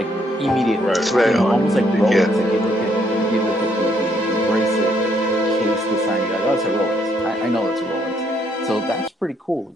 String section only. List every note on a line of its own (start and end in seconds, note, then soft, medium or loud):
0.00 0.26 F3 medium
0.00 0.26 G#3 medium
0.00 1.44 C4 medium
0.00 2.18 G4 medium
0.28 7.15 A3 medium
0.70 9.08 B4 medium
0.83 9.08 E4 medium
2.12 8.62 C5 medium
7.45 9.08 C4 medium
7.95 9.08 G5 medium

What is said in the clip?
immediately. Right. You know, almost like Rolex. Yeah. Like you look at you look at the the the bracelet, the case design. You're like, oh, it's a Rolex. I, I know it's a Rolex. So that's pretty cool.